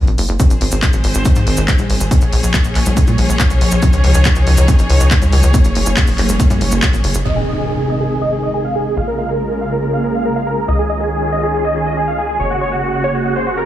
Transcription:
0.07 analog synth bass G#1, closed hi-hat
0.18 analog synth bass F#1, open hi-hat
0.29 analog synth bass F#1, closed hi-hat
0.40 string section D#3 G#3 C4 G#4 C5, kick, closed hi-hat, cabasa
0.50 analog synth bass G#1, closed hi-hat, cabasa
0.61 analog synth bass G#1, open hi-hat
0.71 analog synth bass G#1, closed hi-hat, cabasa
0.82 kick, clap, closed hi-hat, cabasa
0.93 analog synth bass G#1, closed hi-hat, cabasa
1.04 analog synth bass G#1, open hi-hat
1.15 analog synth bass G#1, closed hi-hat, cabasa
1.25 kick, closed hi-hat, cabasa
1.35 analog synth bass G#2, closed hi-hat, cabasa
1.47 analog synth bass G#1, open hi-hat
1.57 analog synth bass G#1, closed hi-hat, cabasa
1.68 kick, clap, closed hi-hat, cabasa
1.78 analog synth bass A#1, closed hi-hat, high conga, cabasa
1.90 analog synth bass G#1, open hi-hat
2.00 analog synth bass G#1, closed hi-hat, cabasa
2.11 string section F3 A#3 C#4 C#5, kick, closed hi-hat, cabasa
2.21 analog synth bass A#1, closed hi-hat, cabasa
2.33 analog synth bass A#1, open hi-hat
2.43 analog synth bass A#1, closed hi-hat, cabasa
2.54 kick, clap, closed hi-hat, cabasa
2.64 analog synth bass A#1, closed hi-hat, cabasa
2.75 analog synth bass A#1, clap, open hi-hat
2.86 analog synth bass A#1, closed hi-hat, high conga, cabasa
2.97 kick, closed hi-hat, cabasa
3.07 analog synth bass A#2, closed hi-hat, high conga, cabasa
3.18 analog synth bass A#1, open hi-hat
3.29 analog synth bass A#1, closed hi-hat, cabasa
3.40 kick, clap, closed hi-hat, cabasa
3.50 analog synth bass C2, closed hi-hat, cabasa
3.61 analog synth bass A#1, open hi-hat
3.71 analog synth bass A#1, cabasa
3.82 string section D#4, kick, closed hi-hat, cabasa
3.93 analog synth bass C#2, closed hi-hat, cabasa
4.04 analog synth bass C#2, open hi-hat
4.14 analog synth bass C#2, closed hi-hat, cabasa
4.25 kick, clap, closed hi-hat, cabasa
4.35 analog synth bass C#2, closed hi-hat, cabasa
4.47 analog synth bass C#2, open hi-hat
4.57 analog synth bass C#2, closed hi-hat, cabasa
4.68 kick, closed hi-hat, cabasa
4.79 analog synth bass G#1, closed hi-hat, cabasa
4.90 analog synth bass C#2, open hi-hat
5.00 analog synth bass C#2, closed hi-hat, cabasa
5.11 kick, clap, closed hi-hat, cabasa
5.22 analog synth bass D#2, closed hi-hat, high conga, cabasa
5.32 analog synth bass C#2, open hi-hat
5.43 analog synth bass C#2, closed hi-hat, cabasa
5.54 string section F#3 A#3 C#4, kick, closed hi-hat, cabasa
5.64 analog synth bass F#1, closed hi-hat, cabasa
5.75 analog synth bass F#1, open hi-hat
5.86 analog synth bass F#1, closed hi-hat, cabasa
5.97 kick, clap, closed hi-hat, cabasa
6.07 analog synth bass F#1, open hi-hat, cabasa
6.18 analog synth bass F#1, clap, open hi-hat
6.29 analog synth bass F#1, closed hi-hat, high conga, cabasa
6.40 kick, closed hi-hat, cabasa
6.50 analog synth bass F#2, closed hi-hat, high conga, cabasa
6.61 analog synth bass F#1, open hi-hat
6.72 analog synth bass F#1, closed hi-hat, cabasa
6.82 kick, clap, closed hi-hat, cabasa
6.93 analog synth bass G#1, closed hi-hat, cabasa
7.04 analog synth bass F#1, open hi-hat
7.14 analog synth bass F#1, closed hi-hat, cabasa
7.25 analog synth bass G#1, string section C3 D#3 G#3 D#4 G#4, supersaw synth D#5, impact
7.36 supersaw synth G#4
7.47 supersaw synth D#5
7.58 supersaw synth G#4
7.68 supersaw synth G#4
7.79 supersaw synth G#4
7.90 supersaw synth D#5
8.00 supersaw synth G#4
8.11 supersaw synth G#4
8.22 supersaw synth D#5
8.32 supersaw synth G#4
8.43 supersaw synth D#5
8.54 supersaw synth G#4
8.65 supersaw synth F5
8.75 supersaw synth G#4
8.86 supersaw synth G#4
8.97 analog synth bass A#1, string section C#3 A#3 F4, supersaw synth F5
9.08 supersaw synth A#4
9.18 supersaw synth F5
9.29 supersaw synth A#4
9.40 supersaw synth A#4
9.50 supersaw synth A#4
9.61 supersaw synth F5
9.72 supersaw synth A#4
9.82 supersaw synth A#4
9.93 supersaw synth F5
10.04 supersaw synth A#4
10.15 supersaw synth F5
10.25 supersaw synth A#4
10.36 supersaw synth F5
10.47 supersaw synth A#4
10.57 supersaw synth A#4
10.68 analog synth bass C#2, string section D#3 C#4 F4, supersaw synth D#5
10.79 supersaw synth G#4
10.89 supersaw synth D#5
11.00 supersaw synth G#4
11.11 supersaw synth G#4
11.22 supersaw synth G#4
11.32 supersaw synth D#5
11.43 supersaw synth G#4
11.54 supersaw synth G#4
11.65 supersaw synth D#5
11.75 supersaw synth G#4
11.86 supersaw synth D#5
11.97 supersaw synth G#4
12.08 supersaw synth F5
12.18 supersaw synth G#4
12.29 supersaw synth G#4
12.40 analog synth bass F#1, string section C#3 A#3 F#4 G#4, supersaw synth C#5
12.50 supersaw synth F#4
12.61 supersaw synth C#5
12.72 supersaw synth F#4
12.83 supersaw synth F#4
12.93 supersaw synth F#4
13.04 supersaw synth C#5
13.14 supersaw synth F#4
13.25 supersaw synth F#4
13.36 supersaw synth C5
13.47 supersaw synth F#4
13.57 supersaw synth A#4

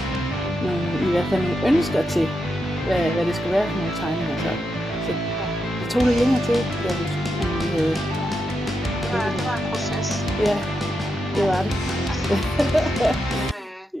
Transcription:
Already playing: overdriven electric guitar C3 G3 C4, distorted electric guitar C3 G3 C4, lead electric guitar C4 C5
0.11 picked electric bass C2, overdriven electric guitar C3 G3 C4, floor tom
0.30 picked electric bass G1, overdriven electric guitar G2 D3 G3, lead electric guitar D4 D5
0.48 picked electric bass G1
0.66 picked electric bass G1
0.83 picked electric bass G1, lead electric guitar D4 D5
1.00 picked electric bass G1, lead electric guitar E4 E5
1.19 picked electric bass G1
1.36 picked electric bass G1, lead electric guitar D4 D5
1.55 picked electric bass G1
1.72 picked electric bass G1, overdriven electric guitar G2 D3 G3, lead electric guitar B3 B4
1.90 picked electric bass G1, lead electric guitar D4 D5
2.08 picked electric bass G1, lead electric guitar D4 D5
2.26 picked electric bass G1
2.44 picked electric bass G1, lead electric guitar B3 B4
2.63 picked electric bass G1
2.77 picked electric bass B1, lead electric guitar C4 C5
2.97 picked electric bass A1, overdriven electric guitar A2 E3 A3
3.15 picked electric bass A1, lead electric guitar D4 D5
3.33 picked electric bass A1
3.51 picked electric bass A1
3.68 picked electric bass A1, lead electric guitar D4 D5
3.85 picked electric bass A1, lead electric guitar E4 E5
4.04 picked electric bass A1
4.20 picked electric bass A1, lead electric guitar D4 D5
4.38 picked electric bass A1, overdriven electric guitar A2 E3 A3, lead electric guitar C4 C5
4.57 picked electric bass A1
4.74 picked electric bass A1, lead electric guitar D4 D5
4.90 picked electric bass A1, lead electric guitar E4 E5
5.08 picked electric bass A1, lead electric guitar E4 E5
5.28 picked electric bass A1
5.46 picked electric bass A1
5.63 picked electric bass A1, lead electric guitar C4 C5
5.81 picked electric bass A1
5.98 picked electric bass G1, overdriven electric guitar G2 D3 G3, lead electric guitar D4 D5, kick, crash
6.17 picked electric bass G1, snare
6.35 picked electric bass G1, ride
6.51 picked electric bass G1, lead electric guitar D4 D5, snare
6.70 picked electric bass G1, lead electric guitar E4 E5, ride
6.89 picked electric bass G1, snare
7.05 picked electric bass G1, lead electric guitar F4 F5, ride
7.24 picked electric bass G1, snare
7.40 picked electric bass G1, overdriven electric guitar G2 D3 G3, lead electric guitar G4 G5, kick, ride
7.59 picked electric bass G1, snare
7.77 picked electric bass G1, ride
7.94 picked electric bass G1, lead electric guitar G4 G5, snare
8.10 picked electric bass G1, lead electric guitar A4 A5
8.14 ride
8.30 picked electric bass G1, snare
8.48 picked electric bass G1, lead electric guitar B3 B4, ride
8.67 picked electric bass G1, snare
8.83 picked electric bass G1, overdriven electric guitar G2 D3 G3, lead electric guitar D4 D5, kick, ride
9.02 picked electric bass G1, snare
9.20 picked electric bass G1, ride
9.36 picked electric bass G1, lead electric guitar D4 D5, snare
9.55 picked electric bass G1, ride
9.73 picked electric bass G1, snare
9.81 lead electric guitar E4 E5
9.90 picked electric bass G1, ride
10.09 picked electric bass G1, lead electric guitar D4 D5, snare
10.27 picked electric bass G1, overdriven electric guitar G2 D3 G3, kick, ride
10.45 picked electric bass G1, snare
10.61 picked electric bass G1, ride
10.80 picked electric bass G1, snare
10.99 picked electric bass G1, snare
11.16 picked electric bass G1
11.34 picked electric bass G1, snare
11.52 picked electric bass G1, snare
11.70 picked electric bass F1, overdriven electric guitar F2 C3 F3, lead electric guitar C4 C5, kick, crash
11.87 picked electric bass F1, snare
12.06 picked electric bass F1, overdriven electric guitar F2 C3 F3, lead electric guitar B3 B4, kick, crash
12.23 picked electric bass F1, overdriven electric guitar F2 C3 F3, lead electric guitar A3, snare
12.27 lead electric guitar A4
12.41 picked electric bass F1, overdriven electric guitar F2 C3 F3, lead electric guitar D4 D5, kick, crash
12.59 picked electric bass F1, lead electric guitar C4 C5, snare
12.69 kick
12.78 picked electric bass F1, overdriven electric guitar F2 C3 F3, kick, crash
12.95 picked electric bass A1, overdriven electric guitar F2 C3 F3, lead electric guitar C4 C5, snare
13.05 kick
13.13 picked electric bass C2, overdriven electric guitar C3 G3 C4, lead electric guitar C4 C5, kick, crash
13.31 picked electric bass C2, snare
13.48 crash

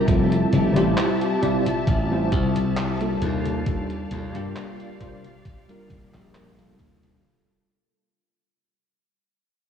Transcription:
Already playing: string section G4
0.07 slap bass F1, tine electric piano G3 C4 E4 F4 A4, string section E5 A5, kick, closed hi-hat, high conga
0.32 closed hi-hat
0.53 slap bass F1, closed hi-hat, high conga
0.76 slap bass A1, tine electric piano G3 C4 E4 F4 G4, closed hi-hat, high conga
0.98 clap, closed hi-hat, high conga
1.22 closed hi-hat
1.41 tine electric piano G3 C4 E4 F4 D5, closed hi-hat, high conga
1.66 closed hi-hat, high conga
1.87 slap bass A1, kick, closed hi-hat, high conga
2.10 tine electric piano G3 C4 E4 F4 C5
2.32 slap bass C2, kick, closed hi-hat, high conga
2.56 closed hi-hat, high conga
2.77 clap, closed hi-hat, high conga
3.00 tine electric piano G3 A#3 D4 F4 A4, closed hi-hat
3.21 slap bass D#2, string section G4 D5 F5, closed hi-hat, high conga
3.45 closed hi-hat, high conga
3.66 tine electric piano G3 A#3 D4 F4 A4, kick, closed hi-hat, high conga
3.90 closed hi-hat
4.11 slap bass D#2, closed hi-hat, high conga
4.34 slap bass G2, tine electric piano G3 A#3 D4 F4 G4, closed hi-hat, high conga
4.56 clap, closed hi-hat, high conga
4.80 closed hi-hat
5.00 tine electric piano G3 A#3 D4 F4 C5, kick, closed hi-hat, high conga
5.24 closed hi-hat, high conga
5.45 kick, closed hi-hat, high conga
5.68 tine electric piano G3 A#3 D4 F4 A#4, closed hi-hat
5.90 kick, closed hi-hat, high conga
6.14 slap bass A#1, clap, closed hi-hat, high conga
6.35 clap, closed hi-hat, high conga
6.58 tine electric piano G3 A#3 D4 F4 A4, closed hi-hat
6.79 slap bass D#2, kick, closed hi-hat, high conga
7.03 closed hi-hat, high conga

